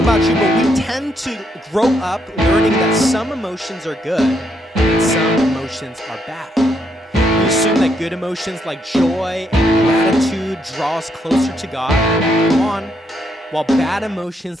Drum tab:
CC |x-x-x-x-|x-x-x-x-|x-x-x-x-|x-x-x-x-|
SD |--o---o-|--o---o-|--o---o-|--o---o-|
BD |o-------|o-------|o-------|o-------|

CC |x-x-x-x-|x-x-x-x-|
SD |--o---o-|--o---o-|
BD |o-------|o-------|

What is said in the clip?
about you, but we tend to grow up learning that some emotions are good and some emotions are bad. We assume that good emotions like joy and gratitude draw us closer to God. Come on. While bad emotions